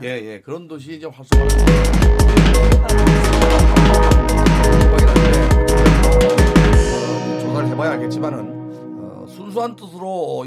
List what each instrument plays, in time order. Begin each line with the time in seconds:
1.32 detuned saw bass G#1, synth drone B2 G#3 D#4, ambient pad D#4, synth bell G#4, kick, closed hi-hat
1.50 closed hi-hat, cabasa
1.56 ambient pad B4, cabasa
1.67 synth bell B4, snare, closed hi-hat
1.76 closed hi-hat, cabasa
1.85 closed hi-hat, cabasa
1.93 snare, closed hi-hat, cabasa
2.02 synth bell G#4, kick, closed hi-hat
2.11 ambient pad G#5
2.20 detuned saw bass G#1, synth bell G#4, kick, closed hi-hat, cabasa
2.28 snare
2.37 snare, closed hi-hat
2.46 snare
2.54 synth bell B4, closed hi-hat, open hi-hat, cabasa
2.63 snare
2.72 kick, closed hi-hat
2.89 detuned saw bass G#1, synth bell G#4, closed hi-hat, cabasa
2.98 snare, cabasa
3.07 synth bell G#4, snare, closed hi-hat
3.15 cabasa
3.24 snare, closed hi-hat, cabasa
3.33 snare, closed hi-hat, cabasa
3.41 wobble bass G#1, synth bell B4, snare, closed hi-hat
3.50 snare, closed hi-hat
3.59 kick, snare, closed hi-hat, cabasa
3.68 snare
3.76 wobble bass G#1, synth bell G#4, snare, closed hi-hat
3.85 snare
3.94 synth bell G#4, closed hi-hat, cabasa
4.03 snare
4.11 detuned saw bass G#1, synth drone F#3, kick, closed hi-hat
4.29 synth bell B4, closed hi-hat, cabasa
4.38 cabasa
4.46 snare, closed hi-hat
4.55 ambient pad F#5, closed hi-hat, cabasa
4.64 synth bell G#4, closed hi-hat, cabasa
4.72 snare, closed hi-hat, cabasa
4.81 synth bell G#4, kick, closed hi-hat
4.99 detuned saw bass G#1, kick, closed hi-hat, cabasa
5.07 snare
5.16 synth bell B4, snare, closed hi-hat
5.25 snare
5.33 closed hi-hat, open hi-hat, cabasa
5.42 snare
5.51 synth bell G#4, kick, closed hi-hat
5.68 detuned saw bass G#1, synth bell G#4, closed hi-hat, cabasa
5.77 snare, cabasa
5.86 snare, closed hi-hat
5.95 cabasa
6.03 synth bell B4, closed hi-hat, cabasa
6.12 closed hi-hat, cabasa
6.21 snare, closed hi-hat
6.29 snare, closed hi-hat
6.38 synth bell G#4, kick, snare, closed hi-hat, cabasa
6.47 snare, closed hi-hat
6.56 detuned saw bass G#1, synth bell G#4, snare, closed hi-hat
6.64 snare
6.73 detuned saw bass G#1, ambient pad D#4, synth bell G#4, kick, crash
6.79 ambient pad B4
7.01 ambient pad G#5